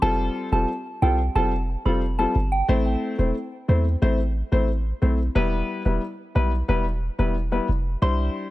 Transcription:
0.02 0.29 F1 loud
0.02 0.48 G3 medium
0.02 0.48 C4 medium
0.02 0.48 F4 medium
0.02 0.48 A4 loud
0.02 0.17 A5 loud
0.52 0.66 E1 medium
0.52 0.67 G3 medium
0.52 0.67 C4 medium
0.52 0.67 F4 medium
0.52 0.67 A4 medium
0.52 0.67 A5 medium
1.02 1.29 C2 loud
1.02 1.17 G3 medium
1.02 1.17 C4 medium
1.02 1.17 F4 medium
1.02 1.17 A4 medium
1.02 1.17 G5 medium
1.35 1.76 F1 loud
1.35 1.50 G3 medium
1.35 1.51 C4 medium
1.35 1.51 F4 medium
1.35 1.51 A4 loud
1.35 1.50 A5 medium
1.85 2.26 F1 medium
1.85 2.00 G3 medium
1.85 2.01 C4 medium
1.85 2.01 F4 medium
1.85 2.01 A4 medium
1.85 2.00 B5 medium
2.19 2.34 G3 medium
2.19 2.34 C4 medium
2.19 2.34 F4 medium
2.19 2.34 A4 medium
2.19 2.34 A5 medium
2.35 2.63 G1 loud
2.52 2.67 G5 medium
2.68 2.96 A1 loud
2.68 3.15 A3 loud
2.68 3.15 C4 medium
2.68 3.15 E4 medium
2.68 3.15 C5 loud
3.18 3.32 E1 medium
3.18 3.34 A3 medium
3.18 3.34 C4 medium
3.18 3.34 E4 medium
3.18 3.34 C5 medium
3.68 3.96 E2 loud
3.68 3.84 A3 medium
3.68 3.84 C4 medium
3.68 3.84 E4 medium
3.68 3.84 C5 medium
4.02 4.43 A1 loud
4.02 4.17 A3 medium
4.02 4.17 C4 medium
4.02 4.17 E4 medium
4.02 4.17 C5 loud
4.52 4.93 A1 loud
4.52 4.67 A3 medium
4.52 4.67 C4 medium
4.52 4.67 E4 medium
4.52 4.67 C5 medium
5.02 5.29 B1 medium
5.02 5.17 A3 medium
5.02 5.17 C4 medium
5.02 5.17 E4 medium
5.02 5.17 C5 medium
5.35 5.63 E1 loud
5.35 5.81 G3 medium
5.35 5.81 B3 medium
5.35 5.81 E4 medium
5.35 5.82 B4 loud
5.85 5.99 E1 medium
5.85 6.00 G3 medium
5.85 6.01 B3 medium
5.85 6.01 E4 medium
5.85 6.01 B4 medium
6.35 6.63 B1 loud
6.35 6.50 G3 medium
6.35 6.50 B3 medium
6.35 6.50 E4 medium
6.35 6.51 B4 medium
6.68 7.10 E1 loud
6.68 6.84 G3 medium
6.68 6.84 B3 medium
6.68 6.84 E4 medium
6.68 6.84 B4 loud
7.18 7.60 E1 loud
7.18 7.34 G3 medium
7.18 7.34 B3 medium
7.18 7.34 E4 medium
7.18 7.34 B4 medium
7.52 7.67 G3 medium
7.52 7.67 B3 medium
7.52 7.67 E4 medium
7.52 7.67 B4 medium
7.69 7.96 F1 medium
8.02 8.29 C2 loud
8.02 8.48 G3 medium
8.02 8.48 D4 medium
8.02 8.48 E4 medium
8.02 8.48 C5 loud
8.02 8.17 C6 loud

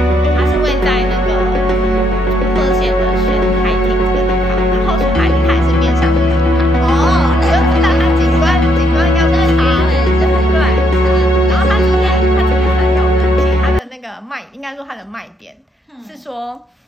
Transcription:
0.00 0.51 D2 medium
0.00 0.10 F#3 loud
0.00 0.50 B3 medium
0.00 0.56 B3 medium
0.00 0.25 D4 medium
0.00 0.56 F#4 medium
0.00 5.12 F#4 medium
0.00 0.50 D5 medium
0.10 0.24 F#3 medium
0.25 0.39 D4 loud
0.39 0.52 F#3 medium
0.54 5.13 F#1 medium
0.54 0.62 F#3 medium
0.54 5.12 A3 medium
0.54 5.12 C#5 medium
0.68 0.82 C#4 medium
0.82 0.96 F#3 loud
0.97 1.06 F#4 medium
1.11 1.25 F#3 medium
1.26 1.34 F#3 medium
1.40 1.49 F#3 medium
1.55 1.69 C#4 medium
1.69 1.83 F#3 loud
1.83 1.92 F#4 medium
1.98 2.11 F#3 medium
2.12 2.21 F#3 medium
2.27 2.35 F#3 medium
2.41 2.55 C#4 medium
2.56 2.70 F#3 loud
2.70 2.79 F#4 medium
2.85 2.98 F#3 medium
2.99 3.08 F#3 medium
3.13 3.22 F#3 medium
3.28 3.42 C#4 medium
3.42 3.56 F#3 loud
3.57 3.65 F#4 medium
3.71 3.84 F#3 medium
3.86 3.94 F#3 medium
4.00 4.08 F#3 medium
4.15 4.28 C#4 medium
4.29 4.43 F#3 loud
4.43 4.52 F#4 medium
4.58 4.70 F#3 medium
4.72 4.80 F#3 medium
4.86 4.95 F#3 medium
5.01 5.15 C#4 medium
5.15 9.74 C#2 medium
5.15 5.29 E3 loud
5.15 9.73 B3 medium
5.15 9.73 E4 medium
5.15 13.79 C#5 loud
5.30 5.38 C#4 medium
5.44 5.57 E3 medium
5.59 5.67 E3 medium
5.73 5.82 E3 medium
5.88 6.01 B3 medium
6.02 6.16 E3 loud
6.16 6.25 C#4 medium
6.31 6.44 E3 medium
6.45 6.54 E3 medium
6.60 6.68 E3 medium
6.74 6.88 B3 medium
6.88 7.02 E3 loud
7.03 7.11 C#4 medium
7.17 7.30 E3 medium
7.32 7.40 E3 medium
7.47 7.55 E3 medium
7.61 7.75 B3 medium
7.75 7.89 E3 loud
7.89 7.98 C#4 medium
8.04 8.17 E3 medium
8.19 8.27 E3 medium
8.33 8.41 E3 medium
8.48 8.61 B3 medium
8.62 8.76 E3 loud
8.77 8.85 C#4 medium
8.91 9.04 E3 medium
9.05 9.13 E3 medium
9.20 9.28 E3 medium
9.34 9.48 B3 medium
9.48 9.62 E3 loud
9.63 9.71 C#4 medium
9.77 13.79 C#2 medium
9.77 9.86 F#3 medium
9.77 13.79 A3 medium
9.77 13.79 F#4 medium
9.92 10.06 C#4 medium
10.06 10.20 F#3 loud
10.21 10.29 F#4 medium
10.35 10.48 F#3 medium
10.49 10.58 F#3 medium
10.64 10.72 F#3 medium
10.78 10.92 C#4 medium
10.93 11.06 F#3 loud
11.07 11.15 F#4 medium
11.21 11.34 F#3 medium
11.36 11.44 F#3 medium
11.50 11.58 F#3 medium
11.65 11.78 C#4 medium
11.79 11.93 F#3 loud
11.93 12.02 F#4 medium
12.08 12.21 F#3 medium
12.22 12.31 F#3 medium
12.37 12.45 F#3 medium
12.51 12.65 C#4 medium
12.66 12.80 F#3 medium
12.81 12.89 F#4 medium
12.95 13.08 F#3 medium
13.09 13.17 F#3 medium
13.24 13.32 F#3 medium
13.38 13.52 C#4 medium
13.53 13.66 F#3 loud
13.67 13.75 F#4 medium

